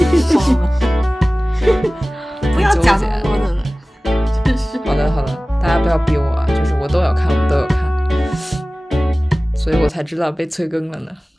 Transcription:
Already playing: D2
0.00 A3 D4 F#4 A4 B4, closed hi-hat
0.20 E4, closed hi-hat
0.40 B1 D4, closed hi-hat, low conga
0.81 A3 D4 E4 F#4 A4 B4, closed hi-hat
1.03 F#4, closed hi-hat
1.21 A1, kick, cross-stick, closed hi-hat
1.61 A3 D4 F#4 A4 B4, closed hi-hat
1.83 E4, cross-stick, closed hi-hat, high conga
2.01 D4, closed hi-hat, low conga
2.42 B1 A3 D4 F#4 A4 B4, closed hi-hat, low conga
2.65 closed hi-hat
2.83 F#1, kick, cross-stick, closed hi-hat, high conga
3.04 A4 B4
3.23 G1 A3 D4 F#4 A4 B4, closed hi-hat, high conga, low conga
3.45 closed hi-hat
3.65 closed hi-hat, low conga
4.05 A1 A3 C#4 E4 G4 A4 C#5, closed hi-hat
4.27 closed hi-hat
4.45 G1, kick, cross-stick, closed hi-hat
4.85 G1 A3 C#4 E4 G4 A4 C#5, closed hi-hat
5.07 closed hi-hat, high conga
5.27 B3, closed hi-hat, low conga
5.48 A1 C#4
5.66 A1 A3 C#4 E4 G4 A4 C#5, closed hi-hat, low conga
5.89 closed hi-hat
6.07 C#2, kick, cross-stick, closed hi-hat, high conga
6.29 A4 C#5
6.47 A3 C#4 E4 G4 A4 C#5, closed hi-hat, high conga, low conga
6.70 closed hi-hat
6.88 D2 F#4, closed hi-hat, low conga
7.28 A3 C#4 D4 F#4 A4 C#5, closed hi-hat
7.51 closed hi-hat
7.70 C#2, kick, cross-stick, closed hi-hat
8.10 A3 C#4 D4 F#4 A4 C#5, closed hi-hat, high conga
8.32 cross-stick, closed hi-hat, high conga
8.51 closed hi-hat, high conga, low conga
8.90 D2 A3 C#4 D4 F#4 A4 C#5, closed hi-hat, low conga
9.13 closed hi-hat
9.31 A1, kick, cross-stick, closed hi-hat, high conga
9.54 A4 C#5
9.72 A1 A3 C#4 D4 F#4 A4 C#5, closed hi-hat, high conga, low conga

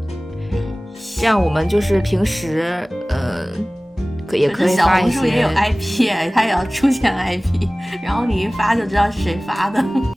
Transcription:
Already playing: D#2 D#3
0.08 C4 F4 A#4, cross-stick, closed hi-hat
0.29 G#1, closed hi-hat
0.51 G#1 G#3 C4 F4 A#4, kick, closed hi-hat
0.73 closed hi-hat
0.95 cross-stick, closed hi-hat
1.16 C4 F4 A#4 G#5, kick, closed hi-hat
1.37 D#2 D#3, kick, closed hi-hat
1.59 D#2 G5, cross-stick, closed hi-hat
1.81 F1 D#4 A4 D5, closed hi-hat
2.02 A1, kick, closed hi-hat
2.23 A#1 A#3 D4 A4 C5, kick, cross-stick, closed hi-hat
2.45 closed hi-hat
2.67 closed hi-hat
2.89 D4 A4 C5, closed hi-hat
3.09 F2 F3, kick, cross-stick, closed hi-hat
3.31 F2, closed hi-hat
3.53 D4 A4 C5, cross-stick, closed hi-hat
3.76 A#1, closed hi-hat
3.97 D#2 D#3 G3 D4 F4, kick, closed hi-hat
4.20 closed hi-hat
4.41 cross-stick, closed hi-hat
4.62 G3 D4 F4 A#5, closed hi-hat
4.84 A#1 A#2, kick, closed hi-hat
5.06 A#1 A5, cross-stick, closed hi-hat
5.27 G3 D4 F4, closed hi-hat
5.48 D#2, closed hi-hat
5.70 F2 F3 A3 D#4 G4, kick, cross-stick, closed hi-hat
5.92 D5, closed hi-hat
6.13 closed hi-hat
6.35 A3 D#4 G4, closed hi-hat
6.56 C2 C3, kick, cross-stick, closed hi-hat
6.60 D#5
6.79 C2 G5, closed hi-hat
7.00 B1 D#4 A#4 C#5, cross-stick, closed hi-hat
7.22 F#1, closed hi-hat
7.43 F1 F3 C4 D4 A4, kick, closed hi-hat
7.66 G5, closed hi-hat
7.86 cross-stick, closed hi-hat
8.08 C4 D4 A4, kick, closed hi-hat
8.30 F2 F3 A5, kick, closed hi-hat
8.51 A#1 C6, cross-stick, closed hi-hat
8.73 C2 C4 D4 A4, closed hi-hat
8.95 D2, kick, closed hi-hat
9.16 D#2 D#3 G3 D4 F4 A5, kick, cross-stick, closed hi-hat
9.38 closed hi-hat
9.60 closed hi-hat
9.80 G3 D4 F4 A#5, closed hi-hat
10.02 A#1 A#2, kick, cross-stick, closed hi-hat

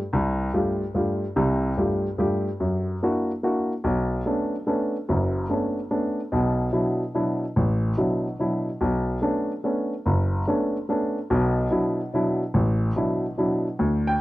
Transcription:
0.13 C2
0.54 G2 A3 F4 G4
0.94 G2 A3 F4 G4
1.36 C2 C3
1.77 G2 A3 F4 G4
2.18 G2 A3 F4 G4
2.60 F#2
3.03 A#3 D4 E4 F#4
3.43 A#3 D4 E4 F#4
3.84 B1
4.26 A3 B3 C#4 D4
4.67 A3 B3 C#4 D4
5.09 F#1 F#2
5.50 A3 B3 C#4 D4
5.91 A3 B3 C#4 D4
6.32 B1 B2
6.73 B2 F#3 D4 E4
7.15 B2 F#3 D4 E4
7.56 A1
7.98 B2 F#3 D4 E4
8.39 B2 F#3 D4 E4
8.81 B1
9.22 A3 B3 C#4 D4
9.64 A3 B3 C#4 D4
10.06 F#1
10.47 A3 B3 C#4 D4
10.89 A3 B3 C#4 D4
11.30 B1 B2
11.71 B2 F#3 D4 E4
12.14 B2 F#3 D4 E4
12.54 A1
12.96 B2 F#3 D4 E4
13.38 B2 F#3 D4 E4
13.79 D2
14.07 G5

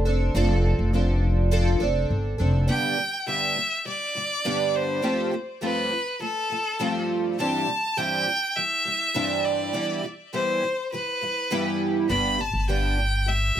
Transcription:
Already playing: F1
0.05 C4 D4 A4
0.35 F1 F3 C4 D4 A4
0.79 F1
0.93 F3 C4 D4 A4
1.51 F3 C4 D4 A4
1.80 F1 C4 D4 A4
2.10 G1
2.38 F1 C4 D4 A4
2.68 G2 D3 G3 B3 D4 G4 G5
2.97 G2 D3 G3
3.26 G2 D3 G3 B3 D4 G4 E5
3.56 G2 D3 G3
3.85 G2 D3 G3 D5
4.15 G2 D3 G3
4.45 G2 D3 G3 B3 D4 G4
4.75 C5
5.02 G2 F3 A3 C4 F4 G4
5.31 G2 F3 A3
5.61 G2 F3 A3 C4 F4 G4 B4
5.90 G2 F3 A3
6.19 G2 F3 A3 A4
6.49 G2 F3 A3
6.79 G2 F3 A3 C4 F4 G4
7.39 G2 E3 G3 C4 D4 G4 A5
7.67 G2 E3 G3
7.97 G2 E3 G3 C4 D4 G4 G5
8.26 G2 E3 G3
8.56 G2 E3 G3 E5
8.85 G2 E3 G3
9.14 G2 E3 G3 C4 D4 G4
9.45 D5
9.73 G2 E3 G3 B3 E4 G4
10.03 G2 E3 G3
10.33 G2 E3 G3 B3 E4 G4 C5
10.62 G2 E3 G3
10.92 G2 E3 G3 B4
11.21 G2 E3 G3
11.51 G2 E3 G3 B3 E4 G4
12.09 G1 G2 D3 G3 B3 D4 G4 B5
12.39 G2 D3 G3 A5
12.54 G1
12.68 G2 D3 G3 B3 D4 G4 G5
12.97 G2 D3 G3
13.26 G2 D3 G3 E5
13.55 G2 D3

